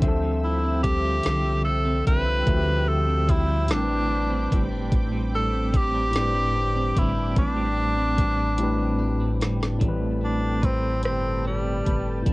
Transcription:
Already playing: D3 G3 C4 F4 E5 G5 E6
0.00 D2 D3 C4 E5, kick, closed hi-hat
0.06 F3 A4
0.22 G3
0.44 E4 F4
0.64 C4
0.83 G3 G4, kick, closed hi-hat
1.04 F4
1.23 C2 D3, snare, closed hi-hat
1.45 G3
1.64 F4 A4
1.85 C4
2.05 C2 G3 B4, kick, closed hi-hat
2.25 F4
2.45 D2 D3 C4 E5, kick, closed hi-hat
2.49 F3 F#4
2.57 G4
2.68 G3
2.88 F4 A4
3.08 C4
3.28 G3 E4, kick, closed hi-hat
3.47 F4
3.66 A2 G3 B5 D6, closed hi-hat
3.71 A1 C4 D4, snare
3.76 A#4
3.83 B4
3.89 G3
4.09 D4
4.30 C4
4.51 G1 G3, kick, closed hi-hat
4.71 D4
4.92 A1 A2, kick, closed hi-hat
5.12 G3
5.33 D4 A4
5.53 C4
5.70 G3 A4, kick, closed hi-hat
5.76 G4
5.94 D4
6.11 A2 G3, closed hi-hat
6.16 G1 C4 D4, snare
6.21 B4
6.34 G3
6.55 D4
6.75 C4
6.95 G1 G3 E4, kick, closed hi-hat
7.17 D4
7.36 A1 A2 D4, kick, closed hi-hat
7.56 G3
7.76 D4
7.97 C4
8.16 G3, kick, closed hi-hat
8.37 D4
8.58 A2 G3 C4, closed hi-hat
8.62 D4 B4
8.79 G3
8.98 D4
9.20 C4
9.41 G1 G3, snare, closed hi-hat
9.60 D4, snare
9.78 A2 G3 A3 A4 G5 A5 B5, kick, closed hi-hat
9.82 A1 C4
9.88 B4
10.21 C4 D4
10.62 C4 B4, kick, closed hi-hat
11.03 G1 C4 G4, cross-stick, closed hi-hat
11.45 G3 C4
11.85 G1 B4, kick, closed hi-hat
12.22 A2 G3, kick
12.27 A1 A3, closed hi-hat

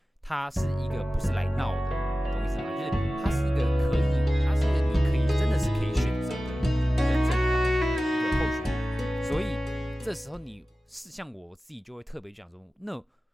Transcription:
0.56 F#1 F#2
0.90 A3
1.24 F#1 C#4
1.58 F#4
1.91 E3
2.25 C#4
2.58 F#4
2.92 F#1 A3
3.25 C#2 C#3
3.59 B3
3.93 C#2 D#4
4.27 G#4
4.61 E3
4.94 C#2 D#4
5.29 G#4
5.62 G#1 B3
5.95 B1 B2
6.30 A3
6.63 B1 D#4
6.98 C#4 F#4
7.15 D#4
7.31 F#3 F#4
7.65 D#4
7.81 E4
7.98 D#4 F#4
8.32 B1 A3
8.64 A1 A3 C#4
8.99 B3
9.32 A1 C#4
9.67 G#4
10.00 B3
10.34 A1 C#4
10.68 G#4
11.01 E1 B3

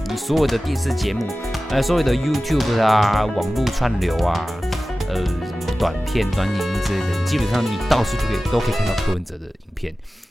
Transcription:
Already playing: F#3 C#4
0.10 F#4, clap
0.21 G#4, cabasa
0.36 E1 E4 F#4, mid tom, cabasa
0.48 E4, kick, clap, cabasa
0.53 B3
0.63 E2 F#4
0.75 G#4, cabasa
0.90 F#4 G#4, cabasa
1.01 B1 E4, kick, mid tom, cabasa
1.16 F#4
1.28 G#4, cabasa
1.43 E1 F#4, cabasa
1.54 E4, kick, clap, cabasa
1.70 E1 F#4, mid tom
1.81 G#4, cabasa
1.96 F#4, cabasa
2.07 A1 C#3 C#4, kick, cabasa
2.23 E4
2.30 A3
2.34 G#4, mid tom, cabasa
2.49 A1 E4, cabasa
2.61 C#4, kick, clap, cabasa
2.63 clap
2.66 clap
2.68 clap
2.73 A2 E4, clap
2.87 G#4, cabasa
3.02 E4, mid tom, cabasa
3.13 E1 C#4, kick, cabasa
3.29 E4
3.40 G#4, cabasa
3.55 A1 E4, cabasa
3.67 C#4, kick, clap, mid tom, cabasa
3.82 A1 E4
3.94 G#4
4.01 cabasa
4.08 E4, cabasa
4.19 B1 D#3 D#4, kick, cabasa
4.35 F#4, clap, mid tom
4.47 A4, cabasa
4.62 B1 F#4, cabasa
4.72 B3 D#4, kick, clap, cabasa
4.89 F#1 F#4
5.00 A4, mid tom, cabasa
5.13 F#4 A4, cabasa
5.26 A1 D#4, kick, cabasa
5.42 F#4
5.53 F#4
5.61 cabasa
5.68 B1 B4, mid tom
5.80 B4, kick, cabasa
5.94 F#1 D#5
6.06 D#4, cabasa
6.21 D#4, cabasa
6.32 F#1 C#3 C#4 C#5 D#5 D#6, kick, open hi-hat, cabasa
6.47 F#4
6.59 A4, cabasa
6.74 F#1 F#4, open hi-hat, cabasa
6.85 C#4, kick, clap, mid tom, open hi-hat, cabasa
6.98 F#2 A3 F#4, open hi-hat
7.12 A4, cabasa
7.27 F#4, open hi-hat, cabasa
7.38 E1 C#4 B4, kick, open hi-hat, cabasa
7.54 F#4, mid tom, open hi-hat
7.65 A4, cabasa
7.80 F#1 F#4, open hi-hat, cabasa
7.91 C#4 C#5, kick, clap, open hi-hat, cabasa
8.06 F#1 F#4, open hi-hat
8.19 A4, mid tom, cabasa
8.33 F#4, cabasa
8.45 E1 E3 E4 B4, kick, open hi-hat, cabasa
8.60 F#4, clap
8.62 clap
8.66 clap
8.68 G#3, clap
8.70 G#4 E5, clap, cabasa
8.86 E1 F#4, mid tom, open hi-hat, cabasa
8.92 B4
8.98 E4 C#5, kick, clap, open hi-hat, cabasa

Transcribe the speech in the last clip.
你所有的电视节目，呃，所有的 YouTube 啊、网络串流啊、呃，什么短片、短影音之类的，基本上你到处都可以都可以看到柯文哲的影片。